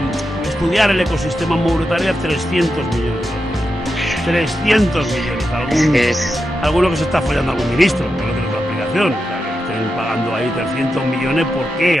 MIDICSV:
0, 0, Header, 1, 5, 480
1, 0, Start_track
1, 0, Key_signature, -1, "major"
1, 0, Tempo, 618557
1, 826, Time_signature, 6, 3, 24, 8
1, 9274, End_track
2, 0, Start_track
2, 0, Title_t, "Analog synth lead"
2, 0, Program_c, 0, 81
2, 0, Note_on_c, 0, 74, 90
2, 105, Note_off_c, 0, 74, 0
2, 115, Note_on_c, 0, 74, 87
2, 343, Note_off_c, 0, 74, 0
2, 358, Note_on_c, 0, 72, 82
2, 819, Note_off_c, 0, 72, 0
2, 852, Note_on_c, 0, 72, 84
2, 1073, Note_off_c, 0, 72, 0
2, 1099, Note_on_c, 0, 72, 86
2, 1318, Note_off_c, 0, 72, 0
2, 1327, Note_on_c, 0, 72, 89
2, 1552, Note_off_c, 0, 72, 0
2, 1566, Note_on_c, 0, 69, 105
2, 2972, Note_off_c, 0, 69, 0
2, 3491, Note_on_c, 0, 77, 91
2, 3717, Note_off_c, 0, 77, 0
2, 3734, Note_on_c, 0, 74, 89
2, 3959, Note_off_c, 0, 74, 0
2, 3968, Note_on_c, 0, 72, 78
2, 4196, Note_off_c, 0, 72, 0
2, 4223, Note_on_c, 0, 77, 95
2, 4443, Note_off_c, 0, 77, 0
2, 4462, Note_on_c, 0, 74, 87
2, 4683, Note_off_c, 0, 74, 0
2, 4710, Note_on_c, 0, 72, 88
2, 4927, Note_off_c, 0, 72, 0
2, 4941, Note_on_c, 0, 77, 94
2, 5162, Note_off_c, 0, 77, 0
2, 5178, Note_on_c, 0, 74, 84
2, 5401, Note_off_c, 0, 74, 0
2, 5420, Note_on_c, 0, 72, 83
2, 5642, Note_off_c, 0, 72, 0
2, 5663, Note_on_c, 0, 77, 88
2, 5883, Note_off_c, 0, 77, 0
2, 5891, Note_on_c, 0, 74, 87
2, 6117, Note_off_c, 0, 74, 0
2, 6125, Note_on_c, 0, 72, 84
2, 6353, Note_off_c, 0, 72, 0
2, 6366, Note_on_c, 0, 72, 94
2, 6589, Note_off_c, 0, 72, 0
2, 6593, Note_on_c, 0, 72, 108
2, 7071, Note_on_c, 0, 79, 116
2, 7083, Note_off_c, 0, 72, 0
2, 7307, Note_off_c, 0, 79, 0
2, 7312, Note_on_c, 0, 77, 109
2, 7760, Note_off_c, 0, 77, 0
2, 7803, Note_on_c, 0, 77, 101
2, 8020, Note_off_c, 0, 77, 0
2, 8040, Note_on_c, 0, 76, 118
2, 8516, Note_on_c, 0, 72, 101
2, 8528, Note_off_c, 0, 76, 0
2, 8751, Note_off_c, 0, 72, 0
2, 8764, Note_on_c, 0, 72, 98
2, 9261, Note_off_c, 0, 72, 0
2, 9274, End_track
3, 0, Start_track
3, 0, Title_t, "Overdriven electric guitar"
3, 0, Program_c, 1, 29
3, 0, Note_on_c, 1, 50, 70
3, 0, Note_on_c, 1, 55, 65
3, 0, Note_on_c, 1, 58, 71
3, 0, Note_on_c, 1, 62, 67
3, 95, Note_off_c, 1, 62, 0
3, 98, Note_off_c, 1, 58, 0
3, 103, Note_off_c, 1, 50, 0
3, 104, Note_off_c, 1, 55, 0
3, 105, Note_on_c, 1, 62, 71
3, 107, Note_on_c, 1, 58, 66
3, 113, Note_on_c, 1, 50, 62
3, 113, Note_on_c, 1, 55, 64
3, 345, Note_off_c, 1, 62, 0
3, 346, Note_off_c, 1, 58, 0
3, 349, Note_off_c, 1, 50, 0
3, 349, Note_off_c, 1, 55, 0
3, 358, Note_on_c, 1, 50, 70
3, 361, Note_on_c, 1, 55, 71
3, 361, Note_on_c, 1, 58, 75
3, 364, Note_on_c, 1, 62, 67
3, 592, Note_off_c, 1, 50, 0
3, 594, Note_off_c, 1, 55, 0
3, 594, Note_off_c, 1, 58, 0
3, 595, Note_off_c, 1, 62, 0
3, 604, Note_on_c, 1, 58, 73
3, 604, Note_on_c, 1, 62, 73
3, 605, Note_on_c, 1, 55, 62
3, 608, Note_on_c, 1, 50, 60
3, 826, Note_off_c, 1, 50, 0
3, 829, Note_on_c, 1, 53, 84
3, 834, Note_off_c, 1, 58, 0
3, 836, Note_off_c, 1, 55, 0
3, 836, Note_off_c, 1, 62, 0
3, 837, Note_on_c, 1, 60, 85
3, 839, Note_on_c, 1, 57, 82
3, 846, Note_on_c, 1, 65, 93
3, 1053, Note_off_c, 1, 60, 0
3, 1055, Note_off_c, 1, 65, 0
3, 1059, Note_off_c, 1, 57, 0
3, 1063, Note_on_c, 1, 60, 76
3, 1064, Note_off_c, 1, 53, 0
3, 1064, Note_on_c, 1, 65, 80
3, 1068, Note_on_c, 1, 57, 68
3, 1074, Note_on_c, 1, 53, 63
3, 1292, Note_off_c, 1, 53, 0
3, 1295, Note_off_c, 1, 57, 0
3, 1295, Note_off_c, 1, 60, 0
3, 1297, Note_off_c, 1, 65, 0
3, 1302, Note_on_c, 1, 53, 64
3, 1305, Note_on_c, 1, 57, 70
3, 1305, Note_on_c, 1, 60, 63
3, 1306, Note_on_c, 1, 65, 79
3, 1535, Note_off_c, 1, 65, 0
3, 1543, Note_off_c, 1, 57, 0
3, 1543, Note_off_c, 1, 60, 0
3, 1544, Note_on_c, 1, 65, 80
3, 1546, Note_off_c, 1, 53, 0
3, 1552, Note_on_c, 1, 57, 62
3, 1552, Note_on_c, 1, 60, 69
3, 1558, Note_on_c, 1, 53, 59
3, 1769, Note_off_c, 1, 53, 0
3, 1775, Note_off_c, 1, 57, 0
3, 1778, Note_on_c, 1, 53, 76
3, 1779, Note_off_c, 1, 60, 0
3, 1783, Note_off_c, 1, 65, 0
3, 1785, Note_on_c, 1, 57, 71
3, 1788, Note_on_c, 1, 60, 74
3, 1792, Note_on_c, 1, 65, 80
3, 2015, Note_off_c, 1, 65, 0
3, 2020, Note_off_c, 1, 60, 0
3, 2024, Note_on_c, 1, 65, 77
3, 2025, Note_off_c, 1, 53, 0
3, 2025, Note_off_c, 1, 57, 0
3, 2029, Note_on_c, 1, 60, 75
3, 2034, Note_on_c, 1, 57, 70
3, 2036, Note_on_c, 1, 53, 67
3, 2258, Note_off_c, 1, 53, 0
3, 2260, Note_off_c, 1, 60, 0
3, 2262, Note_off_c, 1, 57, 0
3, 2265, Note_off_c, 1, 65, 0
3, 2267, Note_on_c, 1, 53, 80
3, 2269, Note_on_c, 1, 60, 85
3, 2272, Note_on_c, 1, 57, 88
3, 2274, Note_on_c, 1, 65, 93
3, 2491, Note_off_c, 1, 65, 0
3, 2498, Note_off_c, 1, 60, 0
3, 2501, Note_off_c, 1, 57, 0
3, 2501, Note_on_c, 1, 65, 75
3, 2504, Note_off_c, 1, 53, 0
3, 2507, Note_on_c, 1, 60, 80
3, 2510, Note_on_c, 1, 57, 73
3, 2513, Note_on_c, 1, 53, 64
3, 2725, Note_off_c, 1, 53, 0
3, 2729, Note_off_c, 1, 60, 0
3, 2733, Note_off_c, 1, 57, 0
3, 2734, Note_on_c, 1, 53, 66
3, 2736, Note_off_c, 1, 65, 0
3, 2739, Note_on_c, 1, 60, 74
3, 2742, Note_on_c, 1, 57, 75
3, 2745, Note_on_c, 1, 65, 78
3, 2979, Note_off_c, 1, 65, 0
3, 2985, Note_off_c, 1, 53, 0
3, 2986, Note_off_c, 1, 57, 0
3, 2987, Note_off_c, 1, 60, 0
3, 2988, Note_on_c, 1, 65, 80
3, 2995, Note_on_c, 1, 53, 56
3, 2995, Note_on_c, 1, 57, 64
3, 2996, Note_on_c, 1, 60, 75
3, 3206, Note_off_c, 1, 53, 0
3, 3214, Note_off_c, 1, 57, 0
3, 3216, Note_off_c, 1, 60, 0
3, 3216, Note_on_c, 1, 53, 72
3, 3217, Note_off_c, 1, 65, 0
3, 3223, Note_on_c, 1, 57, 72
3, 3225, Note_on_c, 1, 60, 75
3, 3226, Note_on_c, 1, 65, 74
3, 3461, Note_off_c, 1, 65, 0
3, 3466, Note_off_c, 1, 53, 0
3, 3467, Note_off_c, 1, 57, 0
3, 3471, Note_off_c, 1, 60, 0
3, 3471, Note_on_c, 1, 65, 86
3, 3476, Note_on_c, 1, 57, 74
3, 3478, Note_on_c, 1, 53, 64
3, 3479, Note_on_c, 1, 60, 75
3, 3700, Note_off_c, 1, 53, 0
3, 3706, Note_off_c, 1, 57, 0
3, 3710, Note_on_c, 1, 53, 89
3, 3710, Note_on_c, 1, 58, 86
3, 3712, Note_off_c, 1, 65, 0
3, 3714, Note_off_c, 1, 60, 0
3, 3717, Note_on_c, 1, 62, 95
3, 3721, Note_on_c, 1, 65, 88
3, 3951, Note_off_c, 1, 65, 0
3, 3952, Note_off_c, 1, 62, 0
3, 3953, Note_off_c, 1, 53, 0
3, 3953, Note_off_c, 1, 58, 0
3, 3960, Note_on_c, 1, 65, 78
3, 3961, Note_on_c, 1, 62, 75
3, 3962, Note_on_c, 1, 58, 76
3, 3964, Note_on_c, 1, 53, 64
3, 4187, Note_off_c, 1, 53, 0
3, 4194, Note_off_c, 1, 62, 0
3, 4195, Note_off_c, 1, 58, 0
3, 4195, Note_off_c, 1, 65, 0
3, 4196, Note_on_c, 1, 53, 74
3, 4203, Note_on_c, 1, 62, 74
3, 4204, Note_on_c, 1, 58, 73
3, 4204, Note_on_c, 1, 65, 75
3, 4423, Note_off_c, 1, 62, 0
3, 4424, Note_off_c, 1, 65, 0
3, 4428, Note_off_c, 1, 58, 0
3, 4433, Note_on_c, 1, 62, 72
3, 4434, Note_off_c, 1, 53, 0
3, 4434, Note_on_c, 1, 65, 74
3, 4437, Note_on_c, 1, 58, 75
3, 4444, Note_on_c, 1, 53, 71
3, 4672, Note_off_c, 1, 53, 0
3, 4672, Note_off_c, 1, 62, 0
3, 4673, Note_off_c, 1, 58, 0
3, 4676, Note_off_c, 1, 65, 0
3, 4682, Note_on_c, 1, 53, 71
3, 4682, Note_on_c, 1, 62, 72
3, 4683, Note_on_c, 1, 58, 76
3, 4686, Note_on_c, 1, 65, 75
3, 4902, Note_off_c, 1, 65, 0
3, 4903, Note_off_c, 1, 62, 0
3, 4910, Note_off_c, 1, 58, 0
3, 4911, Note_on_c, 1, 65, 84
3, 4912, Note_on_c, 1, 62, 69
3, 4914, Note_off_c, 1, 53, 0
3, 4919, Note_on_c, 1, 58, 73
3, 4923, Note_on_c, 1, 53, 70
3, 5152, Note_off_c, 1, 53, 0
3, 5154, Note_off_c, 1, 65, 0
3, 5155, Note_off_c, 1, 62, 0
3, 5156, Note_off_c, 1, 58, 0
3, 5159, Note_on_c, 1, 57, 95
3, 5162, Note_on_c, 1, 53, 79
3, 5162, Note_on_c, 1, 60, 85
3, 5168, Note_on_c, 1, 65, 94
3, 5381, Note_off_c, 1, 65, 0
3, 5389, Note_off_c, 1, 60, 0
3, 5390, Note_on_c, 1, 65, 78
3, 5393, Note_off_c, 1, 53, 0
3, 5393, Note_off_c, 1, 57, 0
3, 5399, Note_on_c, 1, 60, 82
3, 5402, Note_on_c, 1, 53, 71
3, 5403, Note_on_c, 1, 57, 70
3, 5615, Note_off_c, 1, 53, 0
3, 5624, Note_off_c, 1, 57, 0
3, 5624, Note_on_c, 1, 53, 73
3, 5626, Note_off_c, 1, 65, 0
3, 5630, Note_off_c, 1, 60, 0
3, 5634, Note_on_c, 1, 57, 71
3, 5635, Note_on_c, 1, 65, 87
3, 5639, Note_on_c, 1, 60, 74
3, 5870, Note_off_c, 1, 53, 0
3, 5873, Note_off_c, 1, 65, 0
3, 5874, Note_off_c, 1, 60, 0
3, 5875, Note_off_c, 1, 57, 0
3, 5882, Note_on_c, 1, 65, 72
3, 5883, Note_on_c, 1, 60, 77
3, 5887, Note_on_c, 1, 57, 70
3, 5891, Note_on_c, 1, 53, 66
3, 6100, Note_off_c, 1, 57, 0
3, 6103, Note_off_c, 1, 53, 0
3, 6108, Note_off_c, 1, 60, 0
3, 6109, Note_on_c, 1, 57, 74
3, 6110, Note_off_c, 1, 65, 0
3, 6113, Note_on_c, 1, 53, 76
3, 6117, Note_on_c, 1, 60, 74
3, 6119, Note_on_c, 1, 65, 83
3, 6351, Note_off_c, 1, 65, 0
3, 6352, Note_off_c, 1, 57, 0
3, 6353, Note_off_c, 1, 60, 0
3, 6354, Note_off_c, 1, 53, 0
3, 6360, Note_on_c, 1, 57, 80
3, 6360, Note_on_c, 1, 65, 84
3, 6362, Note_on_c, 1, 60, 78
3, 6365, Note_on_c, 1, 53, 65
3, 6584, Note_off_c, 1, 53, 0
3, 6590, Note_off_c, 1, 57, 0
3, 6593, Note_on_c, 1, 53, 96
3, 6594, Note_off_c, 1, 60, 0
3, 6595, Note_off_c, 1, 65, 0
3, 6599, Note_on_c, 1, 57, 113
3, 6603, Note_on_c, 1, 60, 114
3, 6604, Note_on_c, 1, 65, 110
3, 6821, Note_off_c, 1, 53, 0
3, 6827, Note_off_c, 1, 57, 0
3, 6828, Note_off_c, 1, 65, 0
3, 6831, Note_on_c, 1, 53, 88
3, 6833, Note_off_c, 1, 60, 0
3, 6836, Note_on_c, 1, 57, 96
3, 6836, Note_on_c, 1, 60, 97
3, 6837, Note_on_c, 1, 65, 104
3, 7054, Note_off_c, 1, 53, 0
3, 7059, Note_off_c, 1, 57, 0
3, 7063, Note_on_c, 1, 53, 81
3, 7068, Note_off_c, 1, 65, 0
3, 7068, Note_on_c, 1, 57, 82
3, 7070, Note_off_c, 1, 60, 0
3, 7073, Note_on_c, 1, 60, 89
3, 7077, Note_on_c, 1, 65, 88
3, 7290, Note_off_c, 1, 53, 0
3, 7292, Note_off_c, 1, 57, 0
3, 7298, Note_off_c, 1, 65, 0
3, 7299, Note_off_c, 1, 60, 0
3, 7299, Note_on_c, 1, 53, 87
3, 7301, Note_on_c, 1, 57, 85
3, 7302, Note_on_c, 1, 60, 82
3, 7307, Note_on_c, 1, 65, 93
3, 7533, Note_off_c, 1, 53, 0
3, 7534, Note_off_c, 1, 57, 0
3, 7537, Note_off_c, 1, 65, 0
3, 7542, Note_on_c, 1, 53, 80
3, 7544, Note_on_c, 1, 57, 97
3, 7545, Note_off_c, 1, 60, 0
3, 7547, Note_on_c, 1, 65, 97
3, 7548, Note_on_c, 1, 60, 95
3, 7769, Note_off_c, 1, 53, 0
3, 7778, Note_on_c, 1, 53, 88
3, 7779, Note_off_c, 1, 57, 0
3, 7784, Note_off_c, 1, 65, 0
3, 7788, Note_off_c, 1, 60, 0
3, 7788, Note_on_c, 1, 57, 94
3, 7791, Note_on_c, 1, 60, 99
3, 7794, Note_on_c, 1, 65, 94
3, 8009, Note_off_c, 1, 53, 0
3, 8015, Note_off_c, 1, 57, 0
3, 8017, Note_off_c, 1, 65, 0
3, 8028, Note_on_c, 1, 52, 109
3, 8028, Note_on_c, 1, 55, 116
3, 8029, Note_on_c, 1, 48, 94
3, 8030, Note_off_c, 1, 60, 0
3, 8033, Note_on_c, 1, 60, 106
3, 8036, Note_on_c, 1, 64, 109
3, 8255, Note_off_c, 1, 48, 0
3, 8259, Note_off_c, 1, 52, 0
3, 8260, Note_off_c, 1, 55, 0
3, 8264, Note_off_c, 1, 60, 0
3, 8264, Note_off_c, 1, 64, 0
3, 8264, Note_on_c, 1, 48, 92
3, 8268, Note_on_c, 1, 52, 89
3, 8268, Note_on_c, 1, 60, 105
3, 8269, Note_on_c, 1, 55, 95
3, 8274, Note_on_c, 1, 64, 106
3, 8506, Note_off_c, 1, 48, 0
3, 8509, Note_off_c, 1, 52, 0
3, 8510, Note_off_c, 1, 55, 0
3, 8515, Note_on_c, 1, 48, 85
3, 8517, Note_off_c, 1, 64, 0
3, 8518, Note_on_c, 1, 52, 85
3, 8519, Note_on_c, 1, 55, 87
3, 8525, Note_off_c, 1, 60, 0
3, 8526, Note_on_c, 1, 64, 91
3, 8528, Note_on_c, 1, 60, 93
3, 8737, Note_off_c, 1, 48, 0
3, 8742, Note_off_c, 1, 55, 0
3, 8743, Note_off_c, 1, 52, 0
3, 8745, Note_off_c, 1, 64, 0
3, 8747, Note_on_c, 1, 48, 88
3, 8751, Note_on_c, 1, 55, 87
3, 8753, Note_off_c, 1, 60, 0
3, 8753, Note_on_c, 1, 52, 94
3, 8754, Note_on_c, 1, 64, 91
3, 8756, Note_on_c, 1, 60, 90
3, 8978, Note_off_c, 1, 48, 0
3, 8980, Note_off_c, 1, 52, 0
3, 8982, Note_off_c, 1, 55, 0
3, 8987, Note_on_c, 1, 48, 91
3, 8989, Note_on_c, 1, 52, 93
3, 8991, Note_on_c, 1, 55, 92
3, 8992, Note_off_c, 1, 60, 0
3, 8992, Note_off_c, 1, 64, 0
3, 8995, Note_on_c, 1, 60, 95
3, 9001, Note_on_c, 1, 64, 98
3, 9219, Note_off_c, 1, 48, 0
3, 9225, Note_off_c, 1, 52, 0
3, 9228, Note_on_c, 1, 48, 96
3, 9231, Note_off_c, 1, 55, 0
3, 9234, Note_off_c, 1, 64, 0
3, 9235, Note_on_c, 1, 52, 88
3, 9236, Note_off_c, 1, 60, 0
3, 9239, Note_on_c, 1, 60, 96
3, 9240, Note_on_c, 1, 55, 94
3, 9244, Note_on_c, 1, 64, 94
3, 9274, Note_off_c, 1, 48, 0
3, 9274, Note_off_c, 1, 52, 0
3, 9274, Note_off_c, 1, 55, 0
3, 9274, Note_off_c, 1, 60, 0
3, 9274, Note_off_c, 1, 64, 0
3, 9274, End_track
4, 0, Start_track
4, 0, Title_t, "Picked electric bass"
4, 0, Program_c, 2, 34
4, 99, Note_on_c, 2, 31, 85
4, 281, Note_off_c, 2, 31, 0
4, 341, Note_on_c, 2, 38, 84
4, 523, Note_off_c, 2, 38, 0
4, 588, Note_on_c, 2, 32, 73
4, 768, Note_off_c, 2, 32, 0
4, 824, Note_on_c, 2, 33, 85
4, 1006, Note_off_c, 2, 33, 0
4, 1071, Note_on_c, 2, 33, 77
4, 1250, Note_off_c, 2, 33, 0
4, 1306, Note_on_c, 2, 33, 82
4, 1488, Note_off_c, 2, 33, 0
4, 1544, Note_on_c, 2, 33, 84
4, 1727, Note_off_c, 2, 33, 0
4, 1788, Note_on_c, 2, 40, 86
4, 1970, Note_off_c, 2, 40, 0
4, 2028, Note_on_c, 2, 38, 74
4, 2210, Note_off_c, 2, 38, 0
4, 2265, Note_on_c, 2, 33, 89
4, 2449, Note_off_c, 2, 33, 0
4, 2503, Note_on_c, 2, 33, 85
4, 2687, Note_off_c, 2, 33, 0
4, 2748, Note_on_c, 2, 33, 85
4, 2931, Note_off_c, 2, 33, 0
4, 2989, Note_on_c, 2, 33, 88
4, 3171, Note_off_c, 2, 33, 0
4, 3233, Note_on_c, 2, 40, 93
4, 3414, Note_off_c, 2, 40, 0
4, 3476, Note_on_c, 2, 33, 80
4, 3657, Note_off_c, 2, 33, 0
4, 3710, Note_on_c, 2, 34, 90
4, 3893, Note_off_c, 2, 34, 0
4, 3963, Note_on_c, 2, 34, 86
4, 4141, Note_off_c, 2, 34, 0
4, 4193, Note_on_c, 2, 34, 82
4, 4374, Note_off_c, 2, 34, 0
4, 4435, Note_on_c, 2, 34, 83
4, 4616, Note_off_c, 2, 34, 0
4, 4674, Note_on_c, 2, 41, 86
4, 4855, Note_off_c, 2, 41, 0
4, 4918, Note_on_c, 2, 38, 78
4, 5097, Note_off_c, 2, 38, 0
4, 5156, Note_on_c, 2, 29, 96
4, 5336, Note_off_c, 2, 29, 0
4, 5389, Note_on_c, 2, 29, 83
4, 5572, Note_off_c, 2, 29, 0
4, 5634, Note_on_c, 2, 29, 86
4, 5815, Note_off_c, 2, 29, 0
4, 5874, Note_on_c, 2, 29, 89
4, 6055, Note_off_c, 2, 29, 0
4, 6121, Note_on_c, 2, 36, 89
4, 6299, Note_off_c, 2, 36, 0
4, 6353, Note_on_c, 2, 34, 80
4, 6534, Note_off_c, 2, 34, 0
4, 9274, End_track
5, 0, Start_track
5, 0, Title_t, "Drums"
5, 99, Note_on_c, 9, 42, 80
5, 109, Note_on_c, 9, 38, 98
5, 177, Note_off_c, 9, 42, 0
5, 186, Note_off_c, 9, 38, 0
5, 340, Note_on_c, 9, 42, 63
5, 418, Note_off_c, 9, 42, 0
5, 584, Note_on_c, 9, 42, 63
5, 662, Note_off_c, 9, 42, 0
5, 821, Note_on_c, 9, 42, 83
5, 824, Note_on_c, 9, 36, 98
5, 898, Note_off_c, 9, 42, 0
5, 901, Note_off_c, 9, 36, 0
5, 1069, Note_on_c, 9, 42, 61
5, 1146, Note_off_c, 9, 42, 0
5, 1305, Note_on_c, 9, 36, 76
5, 1305, Note_on_c, 9, 42, 60
5, 1382, Note_off_c, 9, 42, 0
5, 1383, Note_off_c, 9, 36, 0
5, 1537, Note_on_c, 9, 42, 87
5, 1546, Note_on_c, 9, 38, 98
5, 1614, Note_off_c, 9, 42, 0
5, 1623, Note_off_c, 9, 38, 0
5, 1782, Note_on_c, 9, 42, 64
5, 1859, Note_off_c, 9, 42, 0
5, 2025, Note_on_c, 9, 42, 70
5, 2102, Note_off_c, 9, 42, 0
5, 2263, Note_on_c, 9, 42, 90
5, 2268, Note_on_c, 9, 36, 105
5, 2341, Note_off_c, 9, 42, 0
5, 2346, Note_off_c, 9, 36, 0
5, 2506, Note_on_c, 9, 42, 64
5, 2584, Note_off_c, 9, 42, 0
5, 2749, Note_on_c, 9, 36, 74
5, 2754, Note_on_c, 9, 42, 67
5, 2827, Note_off_c, 9, 36, 0
5, 2831, Note_off_c, 9, 42, 0
5, 2990, Note_on_c, 9, 42, 85
5, 3000, Note_on_c, 9, 38, 102
5, 3068, Note_off_c, 9, 42, 0
5, 3077, Note_off_c, 9, 38, 0
5, 3231, Note_on_c, 9, 42, 68
5, 3309, Note_off_c, 9, 42, 0
5, 3466, Note_on_c, 9, 42, 72
5, 3543, Note_off_c, 9, 42, 0
5, 3709, Note_on_c, 9, 42, 87
5, 3710, Note_on_c, 9, 36, 98
5, 3786, Note_off_c, 9, 42, 0
5, 3788, Note_off_c, 9, 36, 0
5, 3949, Note_on_c, 9, 42, 66
5, 4027, Note_off_c, 9, 42, 0
5, 4189, Note_on_c, 9, 42, 66
5, 4191, Note_on_c, 9, 36, 73
5, 4267, Note_off_c, 9, 42, 0
5, 4269, Note_off_c, 9, 36, 0
5, 4427, Note_on_c, 9, 42, 77
5, 4436, Note_on_c, 9, 38, 101
5, 4505, Note_off_c, 9, 42, 0
5, 4514, Note_off_c, 9, 38, 0
5, 4671, Note_on_c, 9, 42, 67
5, 4748, Note_off_c, 9, 42, 0
5, 4918, Note_on_c, 9, 42, 69
5, 4996, Note_off_c, 9, 42, 0
5, 5155, Note_on_c, 9, 36, 105
5, 5157, Note_on_c, 9, 42, 83
5, 5232, Note_off_c, 9, 36, 0
5, 5235, Note_off_c, 9, 42, 0
5, 5395, Note_on_c, 9, 42, 65
5, 5473, Note_off_c, 9, 42, 0
5, 5634, Note_on_c, 9, 36, 72
5, 5636, Note_on_c, 9, 42, 67
5, 5712, Note_off_c, 9, 36, 0
5, 5713, Note_off_c, 9, 42, 0
5, 5882, Note_on_c, 9, 38, 55
5, 5960, Note_off_c, 9, 38, 0
5, 6112, Note_on_c, 9, 48, 78
5, 6190, Note_off_c, 9, 48, 0
5, 6228, Note_on_c, 9, 47, 72
5, 6306, Note_off_c, 9, 47, 0
5, 6352, Note_on_c, 9, 45, 89
5, 6430, Note_off_c, 9, 45, 0
5, 9274, End_track
0, 0, End_of_file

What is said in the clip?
mm, estudiar el ecosistema en Mauritania 300 millones el otro día. 300 millones. Algún, es- Alguno que se está follando a algún ministro, porque no tiene otra explicación. O sea, que le estén pagando ahí 300 millones, ¿por qué?